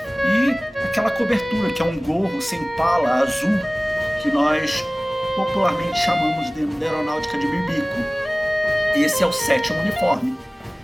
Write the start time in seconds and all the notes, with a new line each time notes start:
0.04 C#5
0.18 C#5
0.49 E5
0.62 D#5
0.75 C#5
1.06 C#5
1.33 B4
2.21 B4
2.48 A#4
3.04 C#5
3.63 D#5
4.51 C#5
4.77 C5
5.92 F5
6.83 B4
7.10 A#4
7.68 C#5
8.25 D#5
9.13 C5
9.39 A#4
9.69 D#5
9.96 F5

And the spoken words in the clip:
e aquela cobertura que é um gorro sem pala azul que nós popularmente chamamos da aeronáutica de bibico. Esse é o sétimo uniforme.